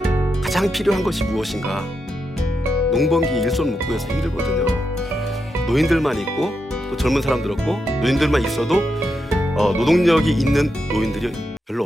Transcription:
<<
  \new Staff \with { instrumentName = "Clean electric guitar" } { \time 4/4 \key fis \dorian \tempo 4 = 104 a'8 r16 cis''8 r16 b'16 r16 cis''16 r8 b'8 r8. | r8 cis''16 r8. e''8 r8 b'8 cis''16 r16 cis''16 r16 | b'8 r16 d''8 r16 b'16 r16 cis''16 r8 b'8 r8. | r8 cis''16 r8. e''8 r8 b'8 cis''16 r16 cis''16 r16 |
a'8 r16 cis''8 r16 b'16 r16 cis''16 r8 b'8 r8. | }
  \new Staff \with { instrumentName = "Nylon-string guitar" } { \time 4/4 \key fis \dorian fis'2.~ fis'8 r8 | r1 | r1 | r4 e'8 fis'8 e'8 e'8 gis'4 |
a'2. r4 | }
  \new Staff \with { instrumentName = "Steel-string acoustic guitar" } { \time 4/4 \key fis \dorian fis,8 a8 cis'8 a8 cis'8 fis'8 cis'8 a8 | e8 b8 cis'8 b8 cis'8 gis'8 cis'8 b8 | g,8 b8 d'8 b8 d'8 g'8 d'8 b8 | a8 cis'8 e'8 cis'8 e'8 gis'8 e'8 cis'8 |
fis,8 a8 cis'8 a8 cis'8 fis'8 cis'8 a8 | }
  \new Staff \with { instrumentName = "Upright bass" } { \clef bass \time 4/4 \key fis \dorian fis,,8. gis,,8. a,,4 fis,,4 fis,,8 | e,,4 e,8 gis,,8 gis,,8 e,,8 e,,8 e,,8 | g,,8. a,,8. b,,4 g,,4 g,,8 | a,,4 a,8 cis,8 cis,8 a,,8 a,,8 e,,8 |
fis,,8. gis,,8. a,,4 fis,,4 gis,,8 | }
  \new DrumStaff \with { instrumentName = "Drums" } \drummode { \time 4/4 bd4 r4 bd4 r4 | bd4 r4 bd4 r4 | bd4 r4 bd4 r4 | bd4 r4 bd4 r4 |
bd4 r4 bd4 r4 | }
>>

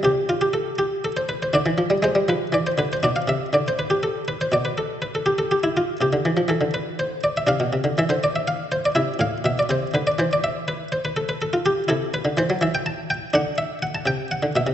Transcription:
<<
  \new Staff \with { instrumentName = "Harpsichord" } { \time 12/8 \key c \major \tempo 4. = 81 << { g'8 f'16 g'16 a'8 g'8 a'16 c''16 b'16 c''16 d''4 c''8 b'8 d''16 c''16 b'16 c''16 | d''16 f''16 e''8 d''16 c''16 b'16 g'16 a'8 b'16 c''16 d''16 b'16 a'8 b'16 a'16 g'16 a'16 g'16 e'16 f'8 | g'4 a'8 b'8 c''8 d''16 e''16 f''4 e''16 c''16 d''16 e''16 f''8 c''16 d''16 | e''8 f''8 e''16 d''16 c''8 b'16 d''16 c''16 d''16 e''8 b'8 c''16 b'16 a'16 b'16 a'16 f'16 g'8 |
\key c \lydian a'8 b'8 c''8 e''16 g''16 a''8 g''8 fis''8 e''8 fis''16 a''16 g''8 fis''8 e''8 | } \\ { r2. d'2. | d'1. | r2. d'2. | e'1. |
e'2. d'2. | } >> }
  \new Staff \with { instrumentName = "Harpsichord" } { \clef bass \time 12/8 \key c \major c2. d16 e16 f16 g16 aes16 g16 f8 e8 d8 | b,8 c8 d2 b,2. | c16 d16 e16 f16 e16 d4.~ d16 c16 b,16 c16 d16 e16 d4.~ d16 | c8 a,8 b,8 c8 d8 e2.~ e8 |
\key c \lydian c8. d16 e16 fis16 e4. d4. c8. d16 b,16 c16 | }
>>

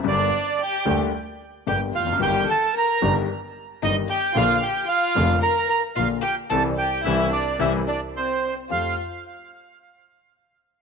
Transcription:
<<
  \new Staff \with { instrumentName = "Bandoneon" } { \time 4/4 \key f \major \tempo 4 = 111 d''4 g''8. r4 r16 g''8 f''8 | g''8 a''8 bes''8. r4 r16 ees''8 g''8 | f''8 g''8 f''4 bes''8 bes''8 f''8 g''8 | a''8 g''8 e''8 d''8 e''8 d''8 c''8. r16 |
f''8 r2. r8 | }
  \new Staff \with { instrumentName = "Violin" } { \time 4/4 \key f \major d'4 g'8. r4 r16 g'8 f'8 | g'8 a'8 bes'8. r4 r16 ees'8 g'8 | f'8 g'8 f'4 bes'8 bes'8 f'8 g'8 | a'8 g'8 e'8 d'8 e'8 d'8 c'8. r16 |
f'8 r2. r8 | }
  \new Staff \with { instrumentName = "Grand piano" } { \clef bass \time 4/4 \key f \major <g,, g, d g bes g'>8 r4 <d, d g bes g'>8 r4 <g,, g, d g bes g'>8 r32 e,32 f,32 ges,32 | <g,, g, ees g bes g'>8 r4 <g,, g, ees g bes g'>8 r4 <g,, g, ees g bes g'>8 r8 | <bes,, bes, d f bes f'>8 r4 <f,, f, d f bes f'>8 r4 <bes,, bes, d f bes f'>8 r8 | <c e g>8 r8 <c e g>8 r8 <c e g>8 r4. |
<f, a f' g'>8 r2. r8 | }
  \new Staff \with { instrumentName = "Double bass" } { \clef bass \time 4/4 \key f \major g,,8 r4 d,8 r4 g,,8 f,,8 | g,,8 r4 g,,8 r4 g,,8 r8 | bes,,8 r4 f,,8 r4 bes,,8 r8 | c,8 r8 c,8 r8 c,8 r4. |
f,8 r2. r8 | }
>>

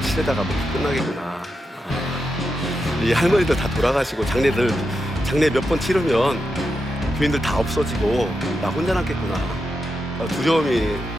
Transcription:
<<
  \new Staff \with { instrumentName = "Distorted electric guitar" } { \clef bass \time 4/4 \key c \minor \tempo 4 = 64 <c, g, c>8 <ees, bes, ees>8 r4 <f, c f>4 <ees, bes, ees>4 | r8 <c, g, c>4 <f, c f>8 <c, g, c>4 <des, aes, des>8 <ees, bes, ees>8~ | <ees, bes, ees>8 <c, g, c>4 <ees, bes, ees>8 <f, c f>4 <c, g, c>8 <bes, f bes>8 | }
  \new Staff \with { instrumentName = "Distorted electric guitar" } { \clef bass \time 4/4 \key c \minor <c, g, c>8 <ees, bes, ees>8 r4 <f, c f>4 <ees, bes, ees>4 | r8 <c, g, c>4 <f, c f>8 <c, g, c>4 <des, aes, des>8 <ees, bes, ees>8~ | <ees, bes, ees>8 <c, g, c>4 <ees, bes, ees>8 <f, c f>4 <c, g, c>8 <bes, f bes>8 | }
  \new Staff \with { instrumentName = "Distorted electric guitar" } { \clef bass \time 4/4 \key c \minor <c, g, c>8 <ees, bes, ees>8 r4 <f, c f>4 <ees, bes, ees>4 | r1 | r1 | }
  \new Staff \with { instrumentName = "Fingered electric bass" } { \clef bass \time 4/4 \key c \minor c,,8 ees,,8 r4 f,,4 ees,,4 | r8 c,,4 f,,8 c,,4 des,,8 ees,,8~ | ees,,8 c,,4 ees,,8 f,,4 c,,8 bes,,8 | }
  \new DrumStaff \with { instrumentName = "Drums" } \drummode { \time 4/4 <bd cymr>8 <bd cymr>8 <cymr sn>8 cymr8 tommh8 sn16 sn16 sn8 tomfh16 bd16 | <cymc bd>8 <bd cymr>8 <cymr sn>8 <bd cymr>8 <bd cymr>8 cymr8 <cymr sn>8 <bd cymr>8 | <bd cymr>8 <bd cymr>8 <cymr sn>8 <bd cymr>8 <bd cymr>8 cymr8 <cymr sn>16 sn16 <bd cymr>8 | }
>>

